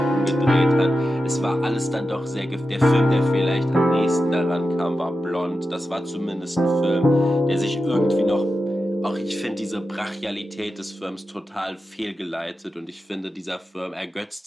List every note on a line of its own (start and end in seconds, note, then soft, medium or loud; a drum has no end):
0.00 0.31 C#3 medium
0.00 0.32 C#4 medium
0.00 0.32 D#4 medium
0.00 0.48 E4 medium
0.00 0.32 F4 medium
0.00 0.32 B4 loud
0.00 0.49 C5 medium
0.27 closed hi-hat medium
0.47 1.64 C3 medium
0.47 1.64 C4 medium
0.47 1.64 D4 medium
0.47 1.64 E4 medium
0.47 1.65 A#4 medium
2.81 3.68 C3 medium
2.81 3.68 C4 medium
2.81 3.68 D4 medium
2.81 3.68 E4 medium
2.81 3.69 A#4 loud
3.75 5.26 F3 medium
3.75 5.27 C4 medium
3.75 5.27 E4 medium
3.75 5.27 G4 medium
3.75 5.27 A4 loud
6.56 7.03 F3 medium
6.56 7.04 C4 medium
6.56 7.04 E4 medium
6.56 7.04 G4 medium
6.56 7.04 C5 medium
7.03 7.81 C#3 medium
7.03 7.81 C#4 medium
7.03 7.82 D#4 medium
7.03 7.82 F4 medium
7.03 7.82 B4 loud
7.93 12.23 G3 medium
7.93 12.25 D4 medium
7.93 12.27 F4 medium
7.98 12.28 A4 medium
7.98 12.30 A#4 medium
7.98 12.31 C5 medium